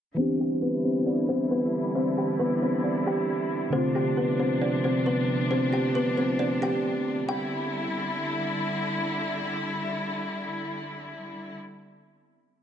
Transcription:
0.14 D3 E3 G3 B3 E4 C5
0.18 C4 D4 G4
0.40 G4 G5
0.62 B3 B4
0.84 C4 C5
1.06 D4 D5
1.29 C4 C5
1.51 B3 B4
1.95 C4 C5
2.18 G4 G5
2.39 B3 B4
2.62 C4 C5
2.84 D4 D5
3.07 G4 G5
3.70 C3 D3 F3 A3 C4 D4 C5
3.74 C3 F4
3.95 G4 G5
4.17 B3 B4
4.39 C4 C5
4.62 D4 D5
4.84 C4 C5
5.06 B3 B4
5.51 C4 C5
5.73 G4 G5
5.95 B3 B4
6.17 C4 C5
6.39 D4 D5
6.62 G4 G5
7.29 D3 G3 E4 G5

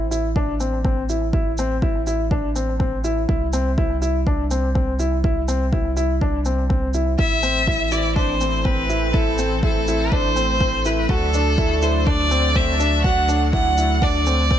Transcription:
Already playing: A1
0.11 E4, shaker
0.36 D4, kick
0.60 C4, shaker
0.85 C4, kick
1.09 E4, shaker
1.33 E4, kick
1.58 C4, shaker
1.82 E4, kick
2.07 E4, shaker
2.31 D4, kick
2.56 C4, shaker
2.80 C4, kick
3.04 E4, shaker
3.29 C2 E4, kick
3.53 C4, shaker
3.78 E4, kick
4.02 E4, shaker
4.27 D4, kick
4.51 C4, shaker
4.75 C4, kick
4.99 E4, shaker
5.24 E4, kick
5.48 C4, shaker
5.73 E4, kick
5.97 E4, shaker
6.21 D4, kick
6.45 C4, shaker
6.70 C4, kick
6.94 E4, shaker
7.18 A1 E3 A3 C4 E4 E5, kick
7.43 C4, shaker
7.67 E4, kick
7.91 E4 D5, shaker
8.15 D4 C5, kick
8.41 C4, shaker
8.65 C4 B4, kick
8.90 E4, shaker
9.13 E4 A4, kick
9.38 C4, shaker
9.63 E4 A4, kick
9.88 E4, shaker
10.12 D4 C5, kick
10.36 C4, shaker
10.61 C4, kick
10.85 E4 B4, shaker
11.09 D2 F#3 D4 F#4 A4, kick
11.34 D4, shaker
11.58 E4, kick
11.82 E4 C5, shaker
12.06 D4 D5, kick
12.31 C4, shaker
12.55 C4 E5, kick
12.79 D4, shaker
13.04 F#4 F#5, kick
13.29 D4, shaker
13.52 E4 F#5, kick
13.78 E4, shaker
14.02 D4 D5, kick
14.26 C4, shaker
14.51 C4, kick

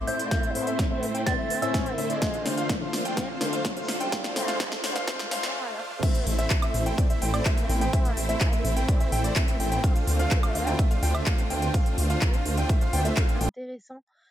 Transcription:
Already playing: A2 A3 E4 C5, riser
0.07 A2 A3 C4 E4 C5 E5 G6, open hi-hat
0.19 A3 C4 E4 C5 D5, closed hi-hat
0.31 A3 C4 E4 C5 E5 G6, kick, snare, closed hi-hat
0.43 closed hi-hat
0.54 A2 A3 C4 E4 C5, open hi-hat
0.67 A3 C4 E4 C5 E5, closed hi-hat
0.79 kick, snare, closed hi-hat
0.90 A2 A3 C4 E4 C5 E5
1.03 open hi-hat
1.15 A3 C4 E4 C5 G5, closed hi-hat
1.26 A2 A3 C4 E4 C5 D5 A6, kick, snare, closed hi-hat
1.38 A3 C4 E4 C5 E5
1.50 open hi-hat
1.62 A2 A3 C4 E4 C5 E5 E6, closed hi-hat
1.74 E5, kick, snare, closed hi-hat
1.86 closed hi-hat
1.97 D3 A3 C4 E4 C5 E5, open hi-hat
2.10 A3 C4 E4 C5 D5, closed hi-hat
2.22 D2 D3 A3 D4 F4 C5 F5, kick, snare, closed hi-hat
2.34 closed hi-hat
2.45 D3 A3 D4 F4 C5, snare, open hi-hat
2.57 A3 D4 F4 C5 F5, closed hi-hat
2.69 kick, snare, closed hi-hat
2.81 D3 A3 D4 F4 C5 F5
2.93 snare, open hi-hat
3.05 A3 D4 F4 C5 G5, closed hi-hat
3.17 A3 D4 F4 C5 F5, kick, snare, closed hi-hat
3.40 D3 A3 D4 F4 C5, snare, open hi-hat
3.53 A3 D4 F4 C5 F5, closed hi-hat
3.65 kick, snare, closed hi-hat
3.76 D3 A3 D4 F4 C5 F5, closed hi-hat
3.88 snare, open hi-hat
4.00 A3 D4 F4 C5 G5, closed hi-hat
4.12 A3 D4 F4 C5 F5, kick, snare, closed hi-hat
4.24 snare, closed hi-hat
4.36 D3 A3 D4 F4 C5, snare, open hi-hat
4.48 A3 D4 F4 C5 F5, snare, closed hi-hat
4.60 A3 D4, kick, snare, closed hi-hat
4.72 snare
4.83 D3 A3 D4 F4 C5, snare, open hi-hat
4.96 A3 D4 F4 C5 F5, snare, closed hi-hat
5.07 D3 A3 D4 F4 C5 F5, kick, snare, closed hi-hat
5.19 snare, closed hi-hat
5.31 D3 A3 D4 F4 C5 F5, snare, open hi-hat
5.43 snare, closed hi-hat
5.55 A3 D4 F4 C5 F5
5.79 A3 D4 F4 C5 F5, high tom
5.91 mid tom
6.03 A3 C4 E4 C5 E5, kick, closed hi-hat, crash
6.15 closed hi-hat
6.27 A1, open hi-hat
6.39 A3 C4 E4 C5 E5, closed hi-hat
6.50 kick, clap, closed hi-hat
6.62 A3 C4 E4 C5 E5, closed hi-hat, high woodblock
6.74 A1, open hi-hat
6.86 A3 C4 E4 C5 G5, closed hi-hat
6.98 A3 C4 E4 C5 D5, kick, closed hi-hat
7.10 A3 C4 E4 C5 E5, closed hi-hat
7.22 A1 A3 C4 E4 C5 G5, open hi-hat
7.34 A3 C4 E4 C5 D5, closed hi-hat, high woodblock
7.45 E4 E5, kick, clap, closed hi-hat
7.58 closed hi-hat
7.69 A1 A3 C4 E4 C5 G5, open hi-hat
7.81 A3 C4 E4 C5 G5, closed hi-hat
7.93 A3 E4 C5 E5, kick, closed hi-hat
8.05 closed hi-hat
8.17 A1, open hi-hat
8.29 A3 C4 E4 C5 E5, closed hi-hat
8.41 kick, clap, closed hi-hat
8.53 A3 C4 E4 C5 E5, closed hi-hat
8.65 A1, open hi-hat
8.77 A3 C4 E4 C5 G5, closed hi-hat
8.88 A3 C4 E4 C5 D5, kick, closed hi-hat
9.00 A3 C4 E4 C5 E5, closed hi-hat
9.12 A1 A3 C4 E4 C5 G5, open hi-hat
9.24 A3 C4 E4 C5 D5, closed hi-hat
9.36 C4 E4 E5, kick, clap, closed hi-hat
9.48 closed hi-hat
9.60 A1 A3 C4 E4 C5 G5, open hi-hat
9.72 A3 C4 E4 C5 G5, closed hi-hat
9.84 D3 A3 D4 F4 F5, kick, closed hi-hat
9.96 closed hi-hat
10.07 D2, open hi-hat
10.19 A3 D4 F4 C5 F5, closed hi-hat
10.31 kick, clap, closed hi-hat
10.43 A3 D4 F4 C5 F5, closed hi-hat, high woodblock
10.55 D2, open hi-hat
10.67 A3 D4 F4 C5 G5, closed hi-hat
10.79 A3 D4 F4 C5 E5, kick, closed hi-hat
10.91 A3 D4 F4 C5 F5, closed hi-hat
11.03 D2 A3 D4 F4 C5 G5, open hi-hat
11.15 A3 D4 F4 C5 E5, closed hi-hat, high woodblock
11.26 A3 D4 F4 C5 F5, kick, clap, closed hi-hat
11.38 closed hi-hat
11.50 D2 A3 D4 F4 C5 G5, open hi-hat
11.62 A3 D4 F4 C5 G5, closed hi-hat
11.74 A3 D4 F4 C5 F5, kick, closed hi-hat
11.86 closed hi-hat
11.98 D2, open hi-hat
12.10 A3 D4 F4 C5 F5, closed hi-hat
12.22 kick, clap, closed hi-hat
12.34 A3 D4 F4 C5 F5, closed hi-hat
12.46 D2, open hi-hat
12.57 A3 D4 F4 C5 G5, closed hi-hat
12.69 A3 D4 F4 C5 E5, kick, closed hi-hat
12.81 A3 D4 F4 C5 F5, closed hi-hat
12.93 D2 A3 D4 F4 C5 G5, open hi-hat
13.05 A3 D4 F4 C5 E5, closed hi-hat
13.17 A3 D4 F4 C5 F5, kick, clap, closed hi-hat
13.29 closed hi-hat
13.41 A1 A3 D4 F4 C5 G5, open hi-hat

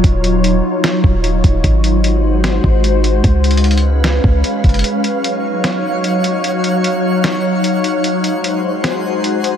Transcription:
Already playing: F#3 D#4 F4 C#5
0.04 D#1, kick, closed hi-hat
0.24 closed hi-hat
0.44 closed hi-hat
0.84 snare, closed hi-hat
1.04 D#1, kick
1.24 closed hi-hat
1.44 D#1, kick, closed hi-hat
1.64 G#1 G#3 F#4 C5, kick, closed hi-hat
1.84 closed hi-hat
2.04 closed hi-hat
2.44 snare, closed hi-hat
2.64 G#1, kick
2.84 closed hi-hat
3.04 closed hi-hat
3.24 C#2 C#4 B4 F5, kick, closed hi-hat
3.44 closed hi-hat
3.51 closed hi-hat
3.57 closed hi-hat
3.64 closed hi-hat
3.71 closed hi-hat
3.78 closed hi-hat
4.04 snare, closed hi-hat
4.24 C#2, kick
4.44 closed hi-hat
4.64 F#1, kick, closed hi-hat
4.69 closed hi-hat
4.74 closed hi-hat
4.79 closed hi-hat
4.84 F#3 D#4 F#4 C#5 F5 C#6, closed hi-hat
5.04 closed hi-hat
5.24 closed hi-hat
5.64 snare, closed hi-hat
6.04 closed hi-hat
6.24 closed hi-hat
6.44 closed hi-hat
6.64 closed hi-hat
6.84 closed hi-hat
7.24 snare, closed hi-hat
7.64 closed hi-hat
7.84 closed hi-hat
8.04 G#3 F#4 G#4 C5 F#5 C6, closed hi-hat
8.24 closed hi-hat
8.44 closed hi-hat
8.84 snare, closed hi-hat
9.24 closed hi-hat
9.44 closed hi-hat

